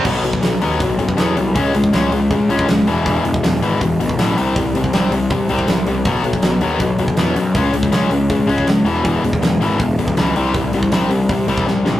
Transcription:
<<
  \new Staff \with { instrumentName = "Distorted electric guitar" } { \clef bass \time 4/4 \key b \mixolydian \tempo 4 = 160 <b, fis b>8 <b, fis>8 <b, fis>8 <b, fis b>8 <b, fis>8 <b, fis>8 <b, fis b>8 <b, fis>8 | <cis gis cis'>8 <cis gis>8 <cis gis cis'>8 <cis gis>8 <cis gis>8 <cis gis cis'>8 <cis gis>8 <e, b, e>8 | <e, b, e>8 <e, b,>8 <e, b,>8 <e, b, e>8 <e, b,>8 <e, b,>8 <e, b, e>8 <c g c'>8 | <c g>8 <c g>8 <c g c'>8 <c g>8 <c g>8 <c g c'>8 <c g>8 <c g>8 |
<b, fis b>8 <b, fis>8 <b, fis>8 <b, fis b>8 <b, fis>8 <b, fis>8 <b, fis b>8 <b, fis>8 | <cis gis cis'>8 <cis gis>8 <cis gis cis'>8 <cis gis>8 <cis gis>8 <cis gis cis'>8 <cis gis>8 <e, b, e>8 | <e, b, e>8 <e, b,>8 <e, b,>8 <e, b, e>8 <e, b,>8 <e, b,>8 <e, b, e>8 <c g c'>8 | <c g>8 <c g>8 <c g c'>8 <c g>8 <c g>8 <c g c'>8 <c g>8 <c g>8 | }
  \new Staff \with { instrumentName = "Picked electric bass" } { \clef bass \time 4/4 \key b \mixolydian b,,8 b,,8 b,,8 dis,8 b,,8 fis,,8 e,8 c,8 | cis,8 cis,8 cis,8 cis,8 cis8 cis,8 cis,8 e,,8 | e,,8 e,,8 e,,8 gis,,8 e,,8 b,,8 a,,8 c,8 | c,8 c,8 c,8 c,8 c8 c,8 c,8 c,8 |
b,,8 b,,8 b,,8 dis,8 b,,8 fis,,8 e,8 fis,8 | cis,8 cis,8 cis,8 cis,8 cis8 cis,8 cis,8 e,,8 | e,,8 e,,8 e,,8 gis,,8 e,,8 b,,8 cis,8 c,8 | c,8 c,8 c,8 c,8 c8 c,8 c,8 ais,,8 | }
  \new DrumStaff \with { instrumentName = "Drums" } \drummode { \time 4/4 <cymc bd>8 hho16 bd16 <hho sn>8 hho8 <hho bd>8 hho16 bd16 <hho sn>8 hho8 | <hho bd>8 hho16 bd16 <hho sn>8 hho8 <hho bd>8 hho16 bd16 <hho sn>8 hho8 | <hho bd>8 hho16 bd16 <hho sn>8 hho8 <hho bd>8 hho16 bd16 <hho sn>8 hho8 | <hho bd>8 hho16 bd16 <hho sn>8 hho8 <hho bd>8 hho16 bd16 <hho sn>8 hho8 |
<hho bd>8 hho16 bd16 <hho sn>8 hho8 <hho bd>8 hho16 bd16 <hho sn>8 hho8 | <hho bd>8 hho16 bd16 <hho sn>8 hho8 <hho bd>8 hho16 bd16 <hho sn>8 hho8 | <hho bd>8 hho16 bd16 <hho sn>8 hho8 <hho bd>8 hho16 bd16 <hho sn>8 hho8 | <hho bd>8 hho16 bd16 <hho sn>8 hho8 <hho bd>8 hho16 bd16 sn8 sn8 | }
>>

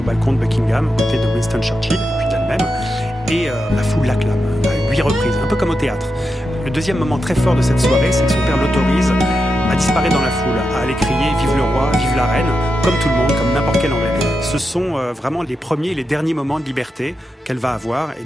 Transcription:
<<
  \new Staff \with { instrumentName = "Steel-string acoustic guitar" } { \time 4/4 \key b \mixolydian \tempo 4 = 66 r4 cis''4 e''8. fis''8. dis''8~ | dis''4 cis''8 b'2 r8 | r8 cis''8 dis''4 fis''8. fis''16 fis''4 | gis''4 fis''4 e''8 cis''8 cis''8 dis''8 | }
  \new Staff \with { instrumentName = "Violin" } { \time 4/4 \key b \mixolydian r1 | r1 | dis'1 | e'1 | }
  \new Staff \with { instrumentName = "Nylon-string guitar" } { \time 4/4 \key b \mixolydian << { r8 a'8 e'2~ e'8 cis'8 | <gis b dis' gis'>8 gis'8 dis'2~ dis'8 b8 | dis'8 fis'16 a'16 a8 a'8 dis'8 a8 dis'8 a'8 | e'8 gis'8 cis'8 gis'8 e'8 cis'8 e'8 gis'8 | } \\ { <a, e>4. e4. a,4 | gis,4. gis4. dis4 | b,4. fis4 fis,4. | a,4. e4 a,4. | } >> }
  \new Staff \with { instrumentName = "Clean electric guitar" } { \time 4/4 \key b \mixolydian r1 | r1 | fis8 <fis a dis'>8 fis8 dis'8 fis4 a4 | e8 <a cis' gis'>8 a8 gis'8 a4 cis'4 | }
  \new Staff \with { instrumentName = "Fingered electric bass" } { \clef bass \time 4/4 \key b \mixolydian a,,1 | gis,,1 | b,,1 | a,,1 | }
>>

